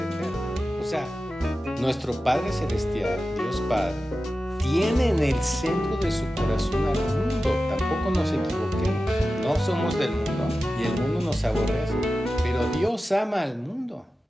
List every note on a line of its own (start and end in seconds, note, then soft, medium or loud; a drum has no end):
0.00 0.29 F#2 medium
0.00 0.23 E3 medium
0.00 0.24 E4 medium
0.10 snare soft
0.21 0.59 F#3 medium
0.21 0.61 F#4 medium
0.21 snare soft
0.33 1.36 B1 medium
0.33 0.53 G#3 medium
0.33 0.54 C#4 soft
0.33 0.54 F#4 soft
0.33 0.54 A#4 medium
0.33 kick soft
0.33 open hi-hat soft
0.56 0.94 G#3 medium
0.56 0.96 G#4 medium
0.56 kick medium
0.56 ride medium
0.93 1.30 F#3 medium
0.93 1.32 F#4 medium
1.05 open hi-hat soft
1.28 1.41 E3 medium
1.28 1.42 E4 medium
1.40 2.43 D#2 medium
1.40 1.52 D#3 medium
1.40 1.61 A#3 medium
1.40 1.61 C#4 soft
1.40 1.53 D#4 medium
1.40 1.61 E4 soft
1.40 1.61 G4 medium
1.40 kick soft
1.40 open hi-hat soft
1.64 1.97 C#3 medium
1.64 1.98 C#4 medium
1.76 closed hi-hat soft
1.99 open hi-hat soft
2.12 2.32 A#3 soft
2.12 2.32 C#4 soft
2.12 2.32 E4 soft
2.12 2.32 G4 medium
2.12 closed hi-hat soft
2.34 2.70 F#3 medium
2.34 2.71 F#4 medium
2.34 open hi-hat soft
2.47 3.37 G#1 medium
2.47 2.68 G#3 medium
2.47 2.68 C#4 soft
2.47 2.68 F#4 soft
2.47 2.68 A#4 medium
2.47 kick soft
2.47 open hi-hat soft
2.69 3.04 G#3 medium
2.69 3.03 G#4 medium
2.69 kick medium
2.69 ride medium
3.04 3.17 G#3 medium
3.04 3.17 A#3 medium
3.04 3.17 C#4 medium
3.04 3.17 F#4 medium
3.04 3.16 A#4 medium
3.04 3.17 C#5 medium
3.04 open hi-hat soft
3.17 3.39 G#3 medium
3.17 3.38 G#4 medium
3.17 open hi-hat soft
3.39 3.73 F#3 medium
3.39 3.73 F#4 medium
3.39 muted upright bass stroke soft
3.53 4.56 B1 medium
3.53 3.74 C4 medium
3.53 3.74 D#4 soft
3.53 3.74 F#4 medium
3.53 3.75 A4 medium
3.53 kick soft
3.53 open hi-hat soft
3.75 4.21 D#3 medium
3.75 4.21 D#4 medium
3.75 snare soft
3.89 open hi-hat soft
4.11 4.23 C4 medium
4.11 4.24 D#4 soft
4.11 4.24 F#4 medium
4.11 4.24 B4 medium
4.24 4.62 F#3 medium
4.24 4.64 F#4 medium
4.24 closed hi-hat soft
4.59 4.94 E2 medium
4.59 4.85 G3 medium
4.59 4.86 G4 loud
4.59 kick soft
4.59 ride soft
4.81 4.94 E3 medium
4.81 4.94 A3 medium
4.81 5.31 A3 medium
4.81 4.94 D4 medium
4.81 4.94 G4 medium
4.81 5.31 A4 medium
4.81 snare medium
4.81 ride medium
4.95 5.30 D2 medium
4.95 hi-hat pedal medium
5.18 ride soft
5.30 5.65 B1 medium
5.30 5.64 B3 medium
5.30 5.64 B4 medium
5.30 kick soft
5.30 ride soft
5.53 snare soft
5.66 6.01 C2 medium
5.66 5.87 E3 medium
5.66 6.00 G3 medium
5.66 5.86 A3 medium
5.66 5.87 D4 medium
5.66 5.87 F#4 medium
5.66 5.99 G4 loud
5.66 kick soft
5.66 ride medium
6.01 6.36 G1 medium
6.01 6.35 E3 medium
6.01 6.36 E4 medium
6.01 kick soft
6.01 ride medium
6.37 6.71 F#1 medium
6.37 6.58 E3 medium
6.37 6.71 F#3 medium
6.37 6.58 A3 soft
6.37 6.58 D4 medium
6.37 6.58 E4 medium
6.37 6.70 F#4 medium
6.37 kick soft
6.37 hi-hat pedal soft
6.37 ride medium
6.59 ride soft
6.72 7.06 F1 medium
6.72 6.97 G3 medium
6.72 6.96 G4 loud
6.72 kick soft
6.72 ride medium
6.94 7.07 G3 medium
6.94 7.44 A3 medium
6.94 7.07 C4 medium
6.94 7.07 F4 medium
6.94 7.43 A4 loud
6.94 7.07 A4 medium
6.94 snare medium
6.94 ride medium
7.07 7.42 G1 medium
7.07 hi-hat pedal medium
7.30 snare soft
7.30 ride soft
7.43 7.78 D2 medium
7.43 7.77 C4 medium
7.43 7.77 C5 loud
7.43 kick soft
7.43 ride medium
7.79 8.13 D#2 medium
7.79 8.13 F#3 medium
7.79 8.13 F#4 loud
7.79 kick soft
7.79 ride medium
8.01 kick soft
8.14 8.48 F2 medium
8.14 8.48 D#3 medium
8.14 8.48 D#4 medium
8.14 kick soft
8.14 ride medium
8.37 8.48 A#3 medium
8.37 8.48 D#4 medium
8.37 8.48 G#4 medium
8.37 8.49 C5 medium
8.49 8.84 F#2 medium
8.49 8.84 F#3 medium
8.49 8.84 F#4 medium
8.49 kick soft
8.49 hi-hat pedal soft
8.49 ride medium
8.72 8.84 F#3 medium
8.72 8.84 B3 medium
8.72 8.84 E4 medium
8.72 8.84 A4 medium
8.72 kick soft
8.72 ride soft
8.85 9.19 G2 medium
8.85 9.06 G3 medium
8.85 9.07 G4 loud
8.85 kick soft
8.85 ride medium
9.07 9.58 A3 medium
9.07 9.60 A4 medium
9.07 kick medium
9.07 crash medium
9.19 9.54 A2 medium
9.19 9.41 F#3 medium
9.19 9.41 B3 medium
9.19 9.41 E4 medium
9.19 9.41 A4 medium
9.19 hi-hat pedal medium
9.43 ride soft
9.55 9.90 G2 loud
9.55 9.92 B3 medium
9.55 9.92 B4 loud
9.55 kick soft
9.55 ride soft
9.78 9.90 F#3 medium
9.78 9.90 B3 medium
9.78 9.90 E4 medium
9.78 9.90 G#4 medium
9.91 10.25 E2 medium
9.91 10.25 G#3 medium
9.91 10.25 G#4 medium
9.91 kick soft
9.91 ride medium
10.13 kick medium
10.26 10.60 D2 medium
10.26 10.60 E3 medium
10.26 10.47 F#3 medium
10.26 10.47 B3 medium
10.26 10.47 E4 soft
10.26 10.60 E4 medium
10.26 10.47 G#4 medium
10.26 ride medium
10.49 snare medium
10.61 10.96 B1 medium
10.61 10.95 F#3 medium
10.61 10.95 F#4 medium
10.61 kick soft
10.61 hi-hat pedal soft
10.61 ride medium
10.84 10.96 F#3 medium
10.84 10.96 B3 medium
10.84 10.96 E4 medium
10.84 10.96 G#4 medium
10.84 snare soft
10.84 ride soft
10.96 11.31 A1 medium
10.96 11.18 G#3 medium
10.96 11.18 G#4 medium
10.96 kick soft
10.96 ride medium
11.19 snare soft
11.32 11.66 G#1 medium
11.32 kick soft
11.32 hi-hat pedal medium
11.32 ride medium
11.54 11.66 F#3 medium
11.54 11.67 G#3 medium
11.54 11.66 B3 medium
11.54 11.66 E4 medium
11.54 11.66 G#4 medium
11.54 11.67 G#4 medium
11.54 snare soft
11.67 12.02 A1 medium
11.67 11.91 A3 medium
11.67 11.92 A4 medium
11.67 kick soft
11.67 ride medium
11.89 12.02 G#3 medium
11.89 12.35 B3 medium
11.89 12.36 D#4 medium
11.89 12.36 F#4 medium
11.89 12.02 G#4 medium
11.89 12.36 A4 medium
12.02 12.37 B1 medium
12.02 12.28 A3 medium
12.02 12.27 A4 loud
12.02 kick soft
12.02 ride medium
12.25 12.88 B3 medium
12.25 12.88 B4 loud
12.25 snare soft
12.37 12.72 D#2 medium
12.37 kick soft
12.37 hi-hat pedal medium
12.37 ride medium
12.59 12.72 B3 medium
12.59 12.72 D#4 medium
12.59 12.72 F#4 medium
12.59 12.72 A4 medium
12.59 snare soft
12.73 12.88 F#2 medium
12.73 kick soft
12.73 ride medium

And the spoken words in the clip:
eterna. O sea, nuestro Padre Celestial, Dios Padre, tiene en el centro de su corazón al mundo. Tampoco nos equivoquemos. No somos del mundo y el mundo nos aborrece. Pero Dios ama al mundo.